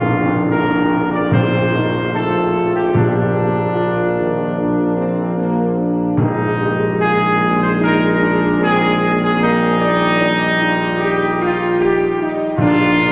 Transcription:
0.00 6.15 A#1 medium
0.00 0.86 A#2 medium
0.00 1.28 D3 medium
0.00 2.10 A#3 medium
0.00 0.45 F4 loud
0.07 1.27 D4 medium
0.51 1.08 A#4 loud
1.12 1.32 D5 medium
1.30 2.50 A#2 loud
1.30 6.18 F3 medium
1.30 1.71 C4 medium
1.30 2.11 C5 loud
1.74 2.12 D#4 medium
2.14 2.96 A3 medium
2.14 2.96 F4 medium
2.14 2.71 A4 loud
2.76 2.94 G4 medium
2.94 4.12 A#2 loud
2.94 6.15 A#3 medium
2.94 5.74 D4 medium
2.94 3.76 G4 loud
3.75 4.13 F4 medium
4.17 4.55 D#3 medium
4.57 4.97 D4 loud
4.96 5.34 C4 medium
5.38 5.75 A#3 medium
5.78 6.19 D4 medium
6.17 12.28 A#1 medium
6.17 7.38 A#2 loud
6.17 13.11 D#3 medium
6.17 9.26 G#3 medium
6.17 6.98 D#4 loud
6.17 6.48 D#4 medium
6.61 6.99 G4 medium
7.01 7.82 F4 medium
7.01 7.58 G#4 loud
7.63 7.72 C5 medium
7.81 8.19 D#4 loud
7.81 8.59 A#4 loud
8.21 8.59 D4 medium
8.61 9.38 C4 medium
8.61 9.18 G#4 loud
9.23 9.41 G#4 loud
9.40 12.56 G3 medium
9.40 9.78 A#3 medium
9.40 12.16 D#4 loud
9.79 10.18 D5 medium
10.21 10.62 D#4 medium
10.63 11.02 F4 loud
11.00 11.37 G4 loud
11.40 11.77 F4 loud
11.81 12.17 G4 loud
12.22 12.58 D#4 loud
12.58 13.11 A#1 medium
12.58 13.11 A#2 loud
12.58 13.11 A#3 loud
12.58 12.99 D4 loud
12.58 13.11 F4 loud
13.02 13.11 D4 loud

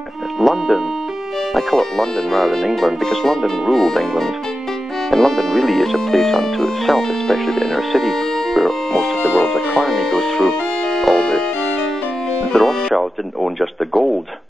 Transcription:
0.13 1.10 D#4 medium
1.08 2.03 G4 medium
1.32 1.55 D5 medium
1.57 1.82 C5 medium
1.80 2.06 A#4 medium
2.04 2.98 F4 medium
2.04 2.29 A4 medium
2.29 2.53 G4 medium
2.53 2.61 A4 medium
2.78 2.86 A#4 medium
2.99 3.93 D#4 medium
2.99 3.24 C5 medium
3.25 3.33 A#4 medium
3.49 3.57 A4 medium
3.73 3.98 A#4 medium
3.95 4.44 D4 medium
3.95 4.20 C5 medium
4.20 4.28 A#4 medium
4.42 4.91 C4 medium
4.42 4.52 A4 medium
4.67 4.75 G4 medium
4.90 5.86 D4 medium
4.90 5.14 F#4 medium
5.14 5.64 A4 medium
5.62 5.88 A#4 medium
5.85 6.79 A3 medium
5.85 6.09 C5 medium
6.10 6.35 D#5 medium
6.34 6.57 D5 medium
6.58 6.83 C5 medium
6.80 7.73 A#3 medium
6.80 7.06 A#4 medium
7.05 7.30 A4 medium
7.28 7.53 G4 medium
7.52 7.77 A4 medium
7.74 8.23 D4 medium
7.74 8.68 A#4 medium
8.21 8.44 D#4 medium
8.45 8.68 F4 medium
8.68 9.66 D#4 medium
8.68 9.65 C5 medium
8.93 9.15 G5 medium
9.16 9.41 F5 medium
9.40 9.62 D#5 medium
9.63 10.12 D4 medium
9.63 10.60 A#4 medium
9.63 9.87 D5 medium
9.88 10.14 C5 medium
10.12 10.62 D#4 medium
10.12 10.37 D5 medium
10.36 10.61 D#5 medium
10.59 11.54 F4 medium
10.59 11.54 G#4 medium
10.59 10.85 F5 medium
10.83 11.06 D#5 medium
11.07 11.31 D5 medium
11.30 11.55 D#5 medium
11.53 12.02 D4 medium
11.53 12.04 G4 medium
11.53 11.77 F5 medium
11.78 11.86 D#5 medium
12.02 12.52 C4 medium
12.02 12.50 F4 medium
12.02 12.10 D5 medium
12.26 12.50 C5 medium
12.50 12.88 B3 medium
12.50 12.88 G4 medium
12.50 12.58 B4 medium
12.74 12.88 D5 medium

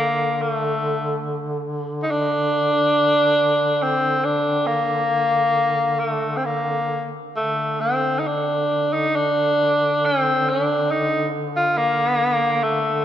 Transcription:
0.00 7.19 D3 soft
0.00 0.43 A#3 medium
0.42 1.27 A3 medium
2.03 2.12 D#4 medium
2.11 3.84 D4 loud
3.82 4.26 C4 medium
4.25 4.68 D4 medium
4.67 6.01 A#3 medium
5.99 6.38 A3 medium
6.36 6.47 C4 medium
6.45 7.08 A#3 medium
7.36 13.04 D3 soft
7.36 7.82 A3 medium
7.80 8.21 C4 medium
8.19 8.29 D#4 medium
8.27 8.95 D4 medium
8.93 9.17 D#4 medium
9.16 10.07 D4 medium
10.05 10.51 C4 medium
10.49 10.93 D4 medium
10.91 11.30 D#4 medium
11.56 11.79 F4 medium
11.78 12.65 A#3 medium
12.63 13.04 A3 medium

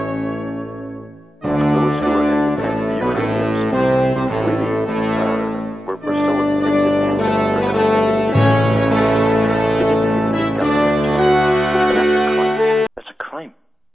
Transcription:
0.00 1.10 A1 medium
0.00 1.10 E3 medium
0.00 1.14 A3 medium
0.00 1.10 C#4 loud
0.00 1.08 C#5 loud
1.42 1.97 D2 loud
1.42 1.97 D3 loud
1.42 2.26 D3 loud
1.42 1.97 D4 loud
1.42 1.97 D5 loud
2.00 2.54 D2 loud
2.00 2.54 D3 loud
2.00 2.54 D4 loud
2.00 2.54 D5 loud
2.56 2.98 A1 loud
2.56 3.01 A2 loud
2.56 2.97 A3 loud
2.56 2.99 A4 loud
3.00 3.16 B1 loud
3.00 3.15 B2 medium
3.00 3.15 B3 loud
3.00 3.14 B4 loud
3.14 3.72 A1 loud
3.14 3.69 A2 loud
3.14 3.69 A3 loud
3.14 3.69 A4 loud
3.72 4.13 C2 loud
3.72 4.14 C3 loud
3.72 4.13 C4 loud
3.72 4.13 C5 loud
4.14 4.30 C2 loud
4.14 4.22 C3 loud
4.14 4.30 C4 loud
4.14 4.29 C5 loud
4.28 4.84 A1 loud
4.28 4.84 A2 loud
4.28 4.87 A3 loud
4.28 4.85 A4 loud
4.86 5.71 A1 loud
4.86 5.70 A2 loud
4.86 5.71 A3 loud
4.86 5.70 A4 loud
6.02 8.30 G1 loud
6.02 8.29 B2 loud
6.02 10.57 A3 loud
6.02 6.57 D4 loud
6.02 6.56 D5 loud
6.61 7.15 D4 loud
6.61 7.15 D5 loud
7.19 7.59 A3 loud
7.19 7.59 A4 loud
7.60 7.75 B3 loud
7.60 7.67 B4 loud
7.74 8.29 A3 loud
7.74 8.29 A4 loud
8.32 10.58 A1 loud
8.32 9.17 A2 loud
8.32 10.57 C#3 loud
8.32 8.74 C#4 loud
8.32 8.75 C#5 loud
8.77 8.84 C#4 loud
8.77 8.91 C#5 loud
8.90 9.44 A3 loud
8.90 9.44 A4 loud
9.48 10.30 A3 loud
9.48 10.30 A4 loud
10.33 10.46 E4 loud
10.33 10.47 E5 loud
10.61 12.56 D2 loud
10.61 12.83 D3 loud
10.61 12.87 A3 loud
10.61 11.14 D4 loud
10.61 11.14 D5 loud
11.17 11.73 F#4 loud
11.17 11.71 F#5 loud
11.74 12.55 F#4 loud
11.74 12.55 F#5 loud
12.58 12.86 A4 loud
12.58 12.71 A5 loud

